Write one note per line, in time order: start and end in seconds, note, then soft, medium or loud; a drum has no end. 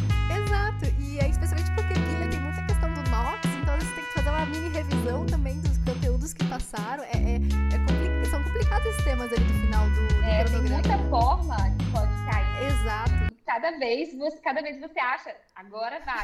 0.00 1.18 G#1 medium
0.10 0.80 G#4 loud
0.10 kick loud
0.10 closed hi-hat medium
0.10 shaker loud
0.31 shaker medium
0.47 kick medium
0.47 closed hi-hat medium
0.47 shaker soft
0.84 kick medium
0.84 closed hi-hat medium
0.84 shaker medium
1.04 shaker medium
1.21 3.23 E2 loud
1.21 2.71 F#4 loud
1.21 kick loud
1.21 closed hi-hat medium
1.21 shaker soft
1.58 closed hi-hat medium
1.58 shaker medium
1.78 closed hi-hat soft
1.78 shaker medium
1.95 2.31 A3 medium
1.95 2.31 B3 medium
1.95 2.31 E4 medium
1.95 2.32 B4 medium
1.95 snare loud
1.95 closed hi-hat medium
1.95 shaker soft
2.31 closed hi-hat medium
2.31 shaker loud
2.53 shaker medium
2.69 3.82 E4 loud
2.69 kick loud
2.69 closed hi-hat medium
2.69 shaker soft
3.05 kick medium
3.05 closed hi-hat medium
3.05 shaker loud
3.25 shaker medium
3.43 snare loud
3.43 closed hi-hat medium
3.43 shaker soft
3.63 kick loud
3.80 5.29 B4 loud
3.80 snare soft
3.80 closed hi-hat medium
3.80 triangle medium
3.80 shaker medium
4.01 shaker medium
4.17 6.19 E2 loud
4.17 kick loud
4.17 closed hi-hat medium
4.17 shaker soft
4.39 snare medium
4.54 closed hi-hat medium
4.54 triangle medium
4.54 shaker loud
4.74 closed hi-hat soft
4.74 shaker soft
4.91 5.27 A3 medium
4.91 5.27 B3 medium
4.91 5.28 E4 medium
4.91 5.28 B4 medium
4.91 snare loud
4.91 closed hi-hat medium
4.91 shaker soft
5.28 kick loud
5.28 closed hi-hat medium
5.28 shaker medium
5.49 triangle medium
5.49 shaker medium
5.65 kick loud
5.65 closed hi-hat medium
5.65 shaker soft
5.86 snare medium
5.86 triangle medium
6.02 kick medium
6.02 closed hi-hat medium
6.02 shaker medium
6.23 shaker soft
6.39 snare loud
6.39 closed hi-hat medium
6.39 shaker soft
6.60 closed hi-hat soft
6.76 snare soft
6.76 closed hi-hat medium
6.76 shaker medium
6.98 shaker soft
7.13 9.15 C#2 loud
7.13 kick loud
7.13 closed hi-hat medium
7.13 shaker soft
7.50 7.91 A4 medium
7.50 closed hi-hat medium
7.50 shaker loud
7.71 closed hi-hat soft
7.71 shaker medium
7.88 8.24 G#3 medium
7.88 8.24 C#4 medium
7.88 8.25 E4 medium
7.88 8.63 B4 loud
7.88 8.25 B4 medium
7.88 snare loud
7.88 closed hi-hat medium
7.88 shaker soft
8.24 closed hi-hat medium
8.24 shaker medium
8.45 shaker medium
8.61 9.40 D5 loud
8.61 kick loud
8.61 closed hi-hat loud
8.61 shaker soft
8.98 kick loud
8.98 closed hi-hat medium
8.98 shaker medium
9.19 shaker medium
9.36 9.70 C#2 loud
9.36 9.75 C#5 loud
9.36 snare loud
9.36 closed hi-hat medium
9.36 shaker soft
9.56 kick loud
9.73 10.07 C#2 medium
9.73 11.19 B4 loud
9.73 snare soft
9.73 closed hi-hat medium
9.73 triangle medium
9.73 shaker loud
9.93 shaker medium
10.10 11.55 C#2 loud
10.10 kick loud
10.10 closed hi-hat medium
10.10 shaker soft
10.31 snare medium
10.47 closed hi-hat medium
10.47 triangle medium
10.47 shaker loud
10.67 closed hi-hat soft
10.67 shaker soft
10.84 11.20 G#3 medium
10.84 11.20 C#4 medium
10.84 11.20 E4 medium
10.84 11.21 B4 medium
10.84 snare loud
10.84 closed hi-hat medium
10.84 shaker soft
11.21 kick loud
11.21 closed hi-hat medium
11.21 shaker medium
11.42 triangle medium
11.42 shaker soft
11.58 13.03 G#1 medium
11.58 kick loud
11.58 closed hi-hat loud
11.58 shaker soft
11.79 snare medium
11.79 triangle medium
11.95 13.03 G#4 loud
11.95 kick loud
11.95 closed hi-hat medium
11.95 shaker loud
12.16 shaker medium
12.32 kick loud
12.32 closed hi-hat medium
12.32 shaker soft
12.69 kick medium
12.69 closed hi-hat medium
12.69 shaker medium
12.90 shaker soft
13.06 13.29 E2 loud
13.06 13.29 F#4 loud
13.06 kick loud
13.06 closed hi-hat medium
13.06 shaker soft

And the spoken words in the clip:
Exato. E é especialmente porque pilha tem muita questão do NOx, então você tem que fazer uma mini revisão também dos conteúdos que passaram. É, é, é compli são complicados esses temas ali do final do, do é, cronograma. Tem muita né? forma que pode cair. Exato. E, cada vez você, cada vez você acha, agora vai.